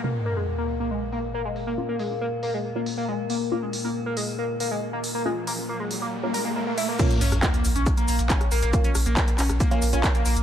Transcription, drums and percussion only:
0.04 crash medium
0.25 open hi-hat loud
0.69 open hi-hat loud
1.13 open hi-hat loud
1.56 open hi-hat loud
1.99 open hi-hat loud
2.43 open hi-hat loud
2.86 open hi-hat loud
3.30 open hi-hat loud
3.73 open hi-hat loud
4.17 open hi-hat loud
4.60 open hi-hat loud
5.04 open hi-hat loud
5.47 open hi-hat loud
5.91 open hi-hat loud
6.34 open hi-hat loud
6.78 open hi-hat loud
6.99 kick loud
6.99 closed hi-hat medium
6.99 crash loud
6.99 shaker soft
6.99 shaker medium
7.10 closed hi-hat medium
7.10 shaker soft
7.21 open hi-hat medium
7.21 open hi-hat loud
7.21 shaker medium
7.32 cross-stick medium
7.32 closed hi-hat medium
7.32 shaker soft
7.43 kick loud
7.43 snare loud
7.43 clap loud
7.43 closed hi-hat medium
7.43 shaker medium
7.43 shaker soft
7.54 snare soft
7.54 closed hi-hat medium
7.54 shaker soft
7.65 open hi-hat loud
7.65 shaker medium
7.76 closed hi-hat medium
7.76 shaker soft
7.86 kick loud
7.86 cross-stick medium
7.86 closed hi-hat medium
7.86 shaker medium
7.86 shaker soft
7.97 closed hi-hat medium
7.97 shaker soft
8.08 open hi-hat loud
8.08 shaker medium
8.19 closed hi-hat soft
8.19 closed hi-hat medium
8.19 shaker soft
8.30 kick loud
8.30 snare loud
8.30 clap loud
8.30 closed hi-hat medium
8.30 shaker medium
8.30 shaker soft
8.41 cross-stick medium
8.41 closed hi-hat medium
8.41 shaker soft
8.52 open hi-hat loud
8.52 shaker medium
8.63 snare soft
8.63 closed hi-hat medium
8.63 shaker soft
8.73 kick loud
8.73 closed hi-hat medium
8.73 shaker medium
8.73 shaker soft
8.84 closed hi-hat medium
8.84 shaker soft
8.95 cross-stick medium
8.95 open hi-hat loud
8.95 shaker medium
9.06 closed hi-hat medium
9.06 shaker soft
9.17 kick loud
9.17 snare loud
9.17 clap loud
9.17 closed hi-hat medium
9.17 shaker medium
9.17 shaker soft
9.28 closed hi-hat medium
9.28 shaker soft
9.39 clap medium
9.39 open hi-hat loud
9.39 shaker medium
9.49 cross-stick medium
9.49 snare soft
9.49 closed hi-hat medium
9.49 shaker soft
9.60 kick loud
9.60 closed hi-hat medium
9.60 shaker medium
9.60 shaker soft
9.71 snare medium
9.71 closed hi-hat medium
9.71 shaker soft
9.82 open hi-hat loud
9.82 shaker medium
9.93 closed hi-hat medium
9.93 shaker soft
10.04 kick loud
10.04 cross-stick medium
10.04 snare loud
10.04 clap loud
10.04 closed hi-hat medium
10.04 shaker medium
10.04 shaker soft
10.15 closed hi-hat medium
10.15 shaker soft
10.25 open hi-hat loud
10.25 shaker medium
10.37 closed hi-hat medium
10.37 shaker soft

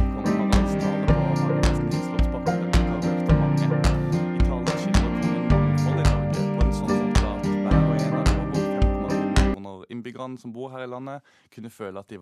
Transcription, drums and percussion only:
0.26 tambourine medium
0.53 kick loud
0.53 clap loud
0.81 tambourine medium
1.08 kick medium
1.36 tambourine medium
1.63 kick loud
1.63 clap loud
1.91 tambourine medium
2.19 kick loud
2.46 tambourine medium
2.74 kick loud
2.74 clap loud
3.02 tambourine medium
3.29 kick medium
3.57 tambourine medium
3.85 kick loud
3.85 clap loud
4.12 tambourine medium
4.40 kick loud
4.67 clap medium
4.67 tambourine medium
4.95 kick loud
4.95 clap loud
5.22 tambourine medium
5.50 kick loud
5.78 tambourine medium
6.05 kick loud
6.05 clap loud
6.34 tambourine medium
6.61 kick loud
6.88 tambourine medium
7.16 kick loud
7.16 clap loud
7.43 tambourine medium
7.71 kick medium
7.99 tambourine medium
8.26 kick loud
8.26 clap loud
8.54 tambourine medium
8.82 kick loud
9.10 tambourine medium
9.37 kick loud
9.37 clap loud

